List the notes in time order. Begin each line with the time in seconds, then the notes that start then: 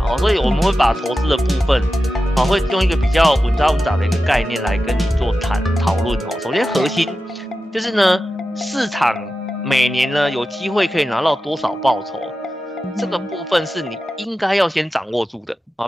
Already playing: D#1 D#4 A#4 C#5 D#5 D#6
0.07 A#4, high bongo
0.18 B1 B3 F#4, closed hi-hat
0.29 closed hi-hat, high bongo
0.40 F#1 A#4
0.51 F#4 A#5, high bongo
0.62 A#4, snare, closed hi-hat
0.73 F#4, closed hi-hat
0.84 F#1 F#4, shaker
0.89 high bongo
0.95 A#4
1.06 A#5, closed hi-hat, high bongo
1.17 B1 A#4, closed hi-hat, cowbell
1.28 F#4
1.38 B1 F#4, closed hi-hat, high bongo, shaker
1.50 A#4, snare, closed hi-hat
1.60 A#5, kick, closed hi-hat, high bongo
1.71 A#4
1.76 D#5
1.82 F#4
1.93 B1 F#4, closed hi-hat, high bongo
2.04 A#4, closed hi-hat
2.15 F#1 A#5, cowbell, high bongo
2.26 A#4
2.37 F#4, snare, closed hi-hat
2.44 F#4, snare, closed hi-hat, high bongo
2.52 snare
2.59 F#1 A#4, shaker
2.70 A#5, high bongo
2.81 B1 A#4, kick, closed hi-hat
2.92 F#4, closed hi-hat
3.03 F#4 F5, kick, high bongo
3.14 F#1 A#4, closed hi-hat, shaker
3.25 A#5, snare, closed hi-hat, high bongo
3.36 A#4, kick, closed hi-hat
3.46 B1 F#4
3.57 F#4, high bongo
3.68 A1 A3 A4 D#5, closed hi-hat
3.79 E4 A5, closed hi-hat
3.90 E2 A4
4.01 G#4
4.12 G#4 C#5, snare, closed hi-hat, high bongo
4.23 A4 D#5
4.34 E1 C#5 A5, closed hi-hat, high bongo, shaker
4.45 A4
4.56 G#4 C#5, closed hi-hat
4.67 A1 G#4, closed hi-hat, cowbell, high bongo
4.78 A4
4.89 A1 E5 A5, closed hi-hat, high bongo, shaker
5.00 A4, snare
5.11 G#4, kick, closed hi-hat
5.13 kick
5.16 kick
5.19 kick
5.22 G#4 B4, kick, high bongo
5.24 kick
5.27 kick
5.30 A4, kick
5.44 A1 A5, kick, closed hi-hat, high bongo
5.55 A4, closed hi-hat
5.65 E2 G#4, cowbell
5.76 G#4, closed hi-hat, high bongo
5.87 A4 C#5, snare, closed hi-hat
5.98 A5, closed hi-hat, high bongo
6.09 E1 A4, shaker
6.20 G#4, closed hi-hat
6.31 G#4 D#5, closed hi-hat, high bongo
6.42 A4, closed hi-hat
6.53 A4 E5, cowbell, high bongo
6.56 cowbell
6.58 cowbell
6.61 closed hi-hat, cowbell
6.64 G#4, cowbell, shaker
6.67 cowbell
6.69 cowbell
6.72 G#4, snare, closed hi-hat, cowbell
6.86 A5, closed hi-hat
6.97 A4, snare, high bongo
7.08 G#4, high bongo
7.19 G#3 D#5
7.30 high bongo
7.51 high bongo
7.65 C5
7.78 G5
7.84 high bongo
8.06 high bongo
8.39 high bongo
8.61 high bongo
8.94 high bongo
9.16 high bongo
9.49 high bongo
9.70 high bongo
10.03 high bongo
10.25 high bongo
10.69 D#4
10.80 high bongo
11.13 A#4, high bongo
11.23 C#5
11.29 high bongo
11.68 high bongo
11.90 high bongo
12.22 high bongo
12.44 high bongo
12.77 high bongo
12.99 high bongo
13.32 high bongo
13.54 high bongo
13.56 high bongo
13.59 high bongo
13.62 high bongo
13.65 high bongo
13.68 high bongo
13.70 high bongo
13.87 high bongo
13.94 high bongo
14.01 high bongo
14.09 high bongo
14.20 B3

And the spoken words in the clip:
哦、嗯，所以我们会把投资的部分，好、嗯，会用一个比较稳扎稳打的一个概念来跟你做谈讨论哦。首先，核心就是呢，市场。每年呢，有机会可以拿到多少报酬，嗯、这个部分是你应该要先掌握住的啊。